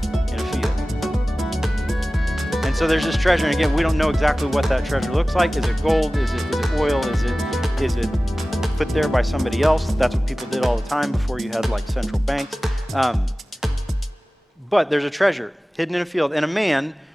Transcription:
Already playing: C#3 D3 F#3 A3 F#5
0.03 closed hi-hat, high conga, shaker
0.14 D2 E5, kick, djembe bass, shaker
0.27 B3, closed hi-hat
0.39 F#4, clap, shaker
0.52 D2, cross-stick, closed hi-hat, djembe tone, high conga, shaker
0.64 E4, kick, cross-stick, clap, shaker
0.77 D4, closed hi-hat
0.89 A1, mid tom, shaker
1.02 F#4, closed hi-hat, djembe slap, high conga, shaker
1.14 B3, kick, shaker
1.28 D2 D5, closed hi-hat
1.38 E4, high conga, djembe tone, shaker
1.52 D2, closed hi-hat, shaker
1.64 B4, kick, cross-stick, clap, mid tom, high conga, shaker
1.78 D2, closed hi-hat
1.89 B4 C#5, kick, djembe tone, high conga, shaker
2.02 closed hi-hat, shaker
2.14 D2 E4 C#5, kick, shaker
2.27 E4, closed hi-hat
2.38 clap, shaker
2.52 D2 B4 D5, cross-stick, closed hi-hat, high conga, shaker
2.64 E4, kick, cross-stick, clap, shaker
2.77 B4, closed hi-hat
2.89 A1 E4 C#5, shaker
3.02 D5, closed hi-hat, djembe slap, high conga, shaker
3.13 kick, mid tom, djembe slap, djembe tone, shaker
3.27 D2 B3, closed hi-hat
3.39 E4, high conga, shaker
3.52 D2 B4, closed hi-hat, shaker
3.64 E4, kick, cross-stick, clap, shaker
3.78 D2, closed hi-hat, djembe slap
3.87 kick, djembe tone, djembe bass, shaker
4.02 closed hi-hat, high conga, shaker
4.14 D2 E5, kick, djembe bass, shaker
4.28 B3, closed hi-hat
4.39 F#4, clap, shaker
4.52 D2, cross-stick, closed hi-hat, high conga, djembe tone, shaker
4.64 E4, kick, cross-stick, clap, shaker
4.78 D4, closed hi-hat
4.89 A1, mid tom, shaker
5.02 F#4, closed hi-hat, djembe slap, high conga, shaker
5.14 B3, kick, shaker
5.27 D2 D5, closed hi-hat
5.39 E4, high conga, djembe tone, shaker
5.52 A1, closed hi-hat, shaker
5.63 F#4, kick, cross-stick, clap, mid tom, high conga, shaker
5.77 D2, closed hi-hat
5.88 A4 E5, kick, djembe tone, high conga, shaker
6.02 closed hi-hat, shaker
6.14 E2 D3 G3 B3 E4 G4 A4, kick, shaker
6.27 E4, closed hi-hat
6.39 clap, shaker
6.52 E2 B4, cross-stick, closed hi-hat, high conga, shaker
6.64 E4, kick, cross-stick, clap, shaker
6.78 B4, closed hi-hat
6.89 B1 E4 A4, shaker
7.02 D5, closed hi-hat, djembe slap, high conga, shaker
7.13 kick, mid tom, djembe slap, djembe tone, shaker
7.27 E2 B3, closed hi-hat
7.39 E4, high conga, shaker
7.53 E2 B4, closed hi-hat, shaker
7.64 E4, kick, cross-stick, clap, shaker
7.77 E2, closed hi-hat, djembe slap
7.89 kick, djembe tone, djembe bass, shaker
8.03 closed hi-hat, high conga, shaker
8.13 E2, kick, djembe bass, shaker
8.28 closed hi-hat
8.39 clap, shaker
8.52 E2, cross-stick, closed hi-hat, djembe tone, high conga, shaker
8.64 kick, cross-stick, clap, shaker
8.78 closed hi-hat
8.89 B1, mid tom, shaker
9.03 closed hi-hat, djembe slap, high conga, shaker
9.14 kick, shaker
9.28 E2, closed hi-hat
9.39 high conga, djembe tone, shaker
9.52 E2, closed hi-hat, shaker
9.64 kick, cross-stick, clap, mid tom, high conga, shaker
9.78 E2, closed hi-hat
9.89 kick, djembe tone, high conga, shaker
10.03 closed hi-hat, shaker
10.14 kick, shaker
10.28 closed hi-hat
10.39 clap, shaker
10.52 cross-stick, closed hi-hat, high conga, shaker
10.64 kick, cross-stick, clap, shaker
10.78 closed hi-hat
10.89 shaker
11.02 closed hi-hat, high conga, shaker
11.14 kick, mid tom, shaker
11.28 closed hi-hat
11.39 high conga, shaker
11.53 closed hi-hat, shaker
11.64 kick, cross-stick, clap, shaker
11.78 closed hi-hat
11.89 kick, shaker
12.03 closed hi-hat, high conga, shaker
12.14 kick, shaker
12.28 closed hi-hat
12.39 clap, shaker
12.53 cross-stick, closed hi-hat, shaker
12.64 kick, cross-stick, clap, shaker
12.78 closed hi-hat
12.89 mid tom, shaker
13.03 closed hi-hat, shaker
13.14 kick, shaker
13.28 closed hi-hat
13.39 shaker
13.52 closed hi-hat, shaker
13.64 kick, cross-stick, clap, mid tom, shaker
13.78 closed hi-hat
13.89 kick, shaker
14.02 closed hi-hat, shaker

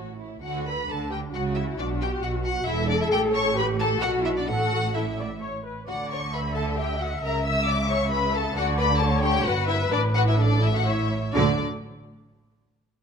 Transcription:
Already playing: A1 A2 F#4 C#5
0.19 E4
0.42 D2 D3 F#4 F#5
0.65 B4 B5
0.88 D2 D3 D4 A4 A5
1.11 G4 G5
1.34 C#2 C#3 F#4 F#5
1.55 E4 E5
1.78 B1 B2 D4 D5
2.01 G4 G5
2.23 B1 B2 F#4 F#5
2.45 F#4 F#5
2.67 E1 E2 E4 A4 E5
2.89 D4 D5
3.01 E4 E5
3.12 A1 A2 G4 G5
3.34 C#5 C#6
3.57 G4 B4 B5
3.79 A4 A5
4.02 B1 B2 F#4 F#5
4.24 E4 E5
4.37 D4 D5
4.48 A1 A2 F#4 A4 F#5
4.94 E4 A4 E5
5.19 D5
5.41 C#5
5.64 B4
5.87 D2 D3 F#4 D5 F#5
6.11 C#5 C#6
6.33 B4 E5 B5
6.55 A4 A5
6.78 G4 G5
7.00 F#4 F#5
7.23 C#2 C#3 A#4 A#5
7.45 E5 E6
7.67 D5 D6
7.89 C#5 C#6
8.12 B4 B5
8.34 A4 A5
8.56 D2 D3 F#4 D5 F#5
8.78 B4 B5
9.00 A4 C#5 A5
9.23 G4 G5
9.45 G1 G2 F#4 B4 F#5
9.68 E4 E5
9.92 A1 A2 D4 D5
10.15 F#4 F#5
10.28 E4 E5
10.38 D4 A4 D5
10.61 E4 E5
10.73 F#4 F#5
10.85 E4 C#5 E5
11.33 D2 D3 F#3 A3 D4 D5

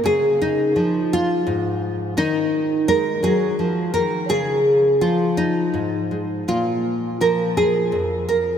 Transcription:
0.04 C#3 G#4
0.42 D#4
0.76 F3
1.13 F4
1.47 G#2
2.17 D#3 D#4
2.88 G#3 A#4
3.23 F#3 G#4
3.59 F3
3.94 D#3 A#4
4.29 C#3 G#4
5.01 F3 F4
5.37 D#4
5.74 G#2
6.11 G#3
6.48 A#2 F4
7.21 F3 A#4
7.57 G#4
7.92 F2
8.29 A#4

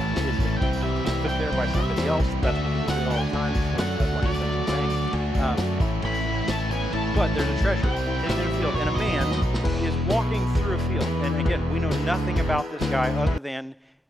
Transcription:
Already playing: A1 A2 E3 A3 C#4 E4 A4 C#5 A5
0.16 C#2 A2 E3 A3 C#4 E4 A4 C#5 E5, snare, tambourine, crash
0.38 A1 A3 C#4 E4, kick, tambourine
0.57 C3 G5
0.61 C2 E3 G3 C4 E4 G4 C5 E5, kick, tambourine, crash
0.73 tambourine
0.83 G3 C4 E4 G4 C5 E5
0.96 tambourine
1.06 C2 E3 G3 C4 E4 G4 C5 E5, snare, tambourine, crash
1.26 C3 E3 G3 C4 E4 G5, tambourine
1.40 tambourine
1.51 C2 C3 E3 G3 C4 E4 G4 C5 E5, crash
1.63 tambourine
1.74 C2 G3 C4 E4 E5, kick, tambourine
1.96 E2 C3 E3 G3 C4 E4 G4 C5 D5, snare, tambourine, crash
2.19 C2 G3 C4 E4, kick, tambourine
2.42 D2 D3 A3 D4 F#4 A4 D5 E5 F#5, kick, tambourine, crash
2.65 A3 D4 F#4 A4 D5 F#5
2.88 D2 D3 A3 D4 F#4 A4 D5 F#5, snare, tambourine, crash
3.10 D3 A3 D4 F#4 G#5, tambourine
3.32 D2 D3 A3 D4 F#4 A4 D5 F#5, crash
3.55 D2 A3 D4 F#4, kick, tambourine
3.77 F#2 D3 A3 D4 F#4 A4 D5 F#5, snare, tambourine, crash
3.99 D2 A3 D4 F#4, kick, tambourine
4.22 D2 D3 F#3 A3 D4 F#4 A4 D5 F#5, kick, tambourine, crash
4.34 tambourine
4.44 A3 D4 F#4 A4 D5 E5
4.66 D2 D3 A3 D4 F#4 A4 D5 F#5, snare, tambourine, crash
4.89 D3 A3 D4 F#4, tambourine
5.11 D2 D3 A3 D4 F#4 A4 D5 G#5, crash
5.34 D2 A3 D4 F#4 F#5, kick, tambourine
5.56 F#2 D3 A3 D4 F#4 A4 D5 A5, snare, tambourine, crash
5.80 A1 A2 E3 A3 C#4 E4 A4 C#5 E5, kick, tambourine
6.01 A1 A2 E3 A3 C#4 E4, tambourine, crash
6.05 B5
6.14 tambourine
6.24 A3 C#4 E4 A4 C#5 F#5
6.48 A1 E3 A3 C#4 E4 A4 C#5 E5 A5, snare, tambourine, crash
6.70 A2 E3 A3 B3 C#4 E4 G#5, tambourine
6.93 A1 A2 E3 A3 C#4 E4 A4 C#5 E5 A5, crash
7.15 A1 A3 C#4 E4 A5, kick, tambourine
7.37 C#2 A2 E3 A3 C#4 E4 A4 C#5 E5, snare, tambourine, crash
7.61 A1 A3 C#4 E4, kick, tambourine
7.83 C2 C3 G3 C4 E4 G4 C5 E5 G5, kick, crash
7.96 tambourine
8.06 G3 C4 E4 G4 C5 E5, tambourine
8.19 tambourine
8.26 A1 C3 G3 C4 E4 G4 C5 E5, snare, tambourine, crash
8.31 E4
8.51 C3 G3 C4 E4, tambourine
8.63 F#3 D5
8.74 B1 B2 F#3 B3 D#4 F#4 B4 C#5, kick, tambourine
8.85 kick
8.96 B1 F#3 B3 D#4 D#5, kick, tambourine
9.08 kick, tambourine
9.19 D#2 B2 F#3 B3 D#4 F#4 B4 C#5, kick, tambourine
9.31 snare, tambourine
9.41 B1 F#3 B3 D#4, kick, tambourine
9.54 snare, tambourine
9.64 E1 E2 E4 G#4 B4, kick, crash
10.09 B1 B2 E4 G#4 B4, snare, tambourine, crash
10.34 tambourine
10.55 E1 E2 E4 G#4 B4, kick, tambourine, crash
10.79 tambourine
11.00 E2 E3 E4 G#4 B4, snare, tambourine, crash
11.24 tambourine
11.45 E1 E2 E4 G#4 B4, kick, crash
11.90 D2 D3 E4 G#4 B4, snare, tambourine, crash
12.14 tambourine
12.35 E1 E2 E4 G#4 B4, kick, tambourine, crash
12.58 muted overdriven electric guitar stroke, muted fingered electric bass stroke, tambourine
12.81 D2 D3 E4 G#4 B4, snare, tambourine, crash
13.04 tambourine
13.26 E1 E2 E4 G#4 B4 E5, kick, crash

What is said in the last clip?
is it put there by somebody else? That's what people did all the time before you had like central banks. Um, but there's a treasure hidden in a field, and a man is walking through a field. And again, we know nothing about this guy other than